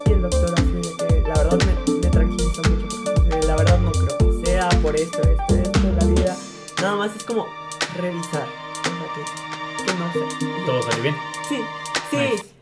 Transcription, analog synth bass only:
X:1
M:4/4
L:1/16
Q:"Swing 16ths" 1/4=116
K:Cdor
V:1 name="Analog synth bass" clef=bass
D,, z D,, z D,, z3 D,, z C,, z D,, z2 D,, | G,,, z G,,, z G,,, z3 G,,, z G,,, G,,3 F,, z | G,,, z G,,, z G,,, z3 G,,, z F,, z2 D,,3 | z16 |
z16 | z16 |]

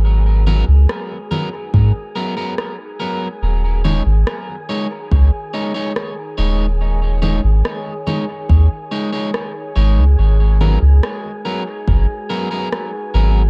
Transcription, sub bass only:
X:1
M:4/4
L:1/16
Q:1/4=71
K:G#m
V:1 name="Sub bass" clef=bass
G,,,3 C,, z4 G,, z6 z | D,,,3 G,,, z4 C,, z4 z D,,,2- | D,,,3 G,,, z4 D,, z4 z G,,, C,, | G,,,3 C,, z4 F,,, z4 z G,,,2 |]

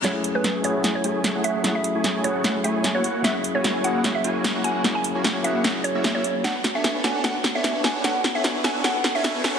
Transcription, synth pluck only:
X:1
M:4/4
L:1/16
Q:"Swing 16ths" 1/4=150
K:F#m
V:1 name="Synth pluck"
c2 z B2 z c2 z c z4 e2 | z e2 z3 c3 z e2 z c2 z | e2 z c2 z f2 z e z4 g2 | z g2 z3 e3 z c2 z c2 z |
f2 z e2 z g2 f2 z e2 z g2 | f2 z e2 z g2 f2 z e2 z g2 |]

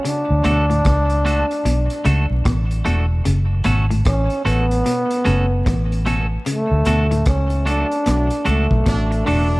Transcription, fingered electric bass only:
X:1
M:4/4
L:1/16
Q:"Swing 16ths" 1/4=75
K:Dlyd
V:1 name="Fingered electric bass" clef=bass
z D,, D,,2 C,,3 z B,,, z C,, B,,, A,,,2 E,,,2 | F,,,2 G,,,2 A,,, z A,,,2 z2 F,,,2 A,,,4 | z D,, D,,2 C,,3 z B,,, z C,, B,,, A,,,2 E,,,2 |]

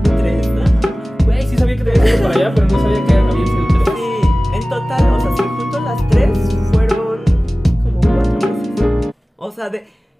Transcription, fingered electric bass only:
X:1
M:4/4
L:1/16
Q:"Swing 16ths" 1/4=79
K:Abdor
V:1 name="Fingered electric bass" clef=bass
B,,,4 z2 A,,,2 =A,,,4 z2 =B,,, z | A,,,3 F,,, z2 G,,,2 z2 A,,,2 z3 G,,, | F,,,4 z2 F,,,2 B,,,4 z2 B,,, z |]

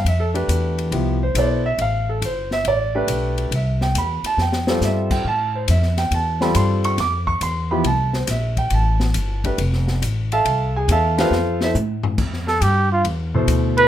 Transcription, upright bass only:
X:1
M:4/4
L:1/8
Q:"Swing" 1/4=138
K:Flyd
V:1 name="Upright bass" clef=bass
F,,2 E,,2 C,,2 B,,,2 | A,,,2 G,,,2 A,,,2 B,,,2 | C,,2 E,, z F,,2 G,,2 | A,,2 F,,2 E,,2 G,,2 |
F,,2 E,,2 C,,2 _B,,,2 | A,,,2 G,,,2 F,,,2 A,,,2 | C,,2 E,,2 F,,2 A,,2 | F,,2 G,,2 E,,2 D,,2 |]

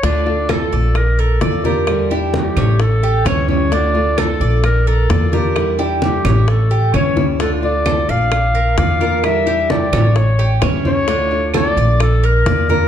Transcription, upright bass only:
X:1
M:4/4
L:1/8
Q:1/4=130
K:Dm
V:1 name="Upright bass" clef=bass
D,,3 B,,,3 E,,2- | E,,3 A,,,3 D,,2- | D,,3 B,,,3 E,,2- | E,,3 A,,,3 D,,2- |
D,,3 B,,,3 E,,2- | E,,3 A,,,3 D,,2- | D,,3 B,,,3 E,,2 |]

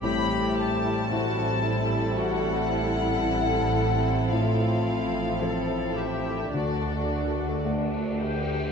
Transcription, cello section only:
X:1
M:4/4
L:1/8
Q:1/4=55
K:Ador
V:1 name="Cello section"
G2 F E F E3 | =F2 A G ^F3 z |]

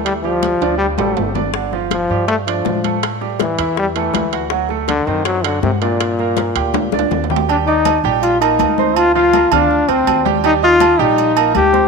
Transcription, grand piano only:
X:1
M:4/4
L:1/8
Q:1/4=162
K:Gm
V:1 name="Grand piano"
[A,A] [G,G]2 [Dd]2 [A,A]2 [Dd] | [D,D] [F,F]2 [G,G]2 [Dd]2 [A,A]- | [A,A] [G,G]2 [=E=e]2 [A,A]2 [^F^f] | [^F,^F] [A,A]2 [Cc]2 [F^f]2 [Dd]- |
[Dd] [B,B]2 [Gg]2 [Dd]2 [Gg] | [G,Gg] [Edd']2 [G,Gg]2 [B,Bb]2 [Ccc']- | [Ccc'] [F,Ff] [B,Bb] [Fff']2 [Ccc']2 [G,Gg] | [G,Gg] [Eee']2 [G,Gg]2 [B,Bb]2 [Ccc'] |]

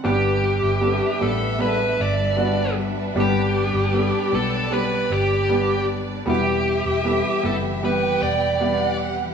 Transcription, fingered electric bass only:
X:1
M:4/4
L:1/16
Q:1/4=77
K:G
V:1 name="Fingered electric bass" clef=bass
G,,,3 G,,,2 z A,,,4 G,,,6 | G,,,3 G,,,2 z B,,,4 G,,,6 | E,,,3 E,,,2 z F,,,4 E,,,6 |]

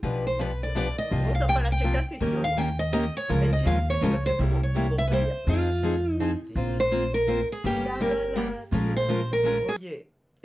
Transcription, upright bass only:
X:1
M:3/4
L:1/8
Q:"Swing" 1/4=166
K:Bbdor
V:1 name="Upright bass" clef=bass
=B,,,6 | C,,6 | E,,6 | D,,2 E,,2 D,,2 |
C,,6 | F,,6 | B,,,6 | G,,,6 |
B,,,6 |]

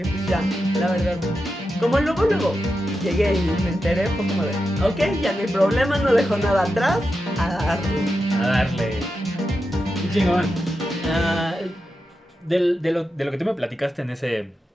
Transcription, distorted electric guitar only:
X:1
M:4/4
L:1/16
Q:"Swing 16ths" 1/4=127
K:Gm
V:1 name="Distorted electric guitar" clef=bass
G,2 C2 G, G,3 F, z2 D F G, F, z | C z2 D z G,3 F, z2 D F,2 G, z | G,2 C2 G, G,3 F, z2 D F G, F, z | C z2 D z G,3 F, z2 D F,2 G, z |
G,2 C2 G, G,3 F, z2 D F G, F, z | C z2 D z G,3 F, z2 D F,2 G,2 | z16 |]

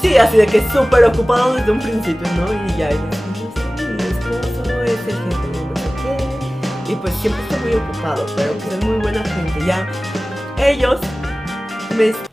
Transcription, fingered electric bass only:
X:1
M:4/4
L:1/16
Q:1/4=137
K:Ablyd
V:1 name="Fingered electric bass" clef=bass
E,,4- E,, E,,3 E,,2 E,4 A,,,2- | A,,,4- A,,, A,,,3 A,,2 A,,6 | B,,,4- B,,, B,,,3 B,,,2 B,,4 B,,2 | C,,4- C,, C,,3 C,2 C,6 |
A,,4 E,,4 A,,8 | A,,4 E,,4 A,,8 | G,,4 D,,4 G,8 |]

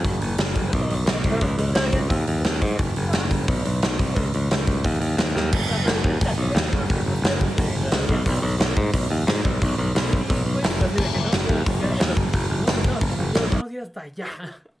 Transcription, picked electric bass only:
X:1
M:4/4
L:1/8
Q:1/4=176
K:D#m
V:1 name="Picked electric bass" clef=bass
F,,, F,,, F,,, F,,, B,,, B,,, B,,, ^B,,, | C,, C,, C,, C,, D,, D,, D,, G,, | F,,, F,,, F,,, F,,, B,,, B,,, B,,, ^B,,, | C,, C,, C,, C,, D,, D,, D,, D,, |
F,,, F,,, F,,, D,, F,,, B,,, D,, F,,, | F,,, F,,, F,,,2 F,,, F,,, C,, B,,, | B,,, B,,, B,,, G,, B,,, D,, G,, B,,, | B,,, B,,, B,,,2 B,,, B,,, E,,,2 |
F,,, F,,, F,,, D,, F,,, B,,, D,, F,,, | F,,, F,,, F,,,2 F,,, F,,, A,,, B,,, |]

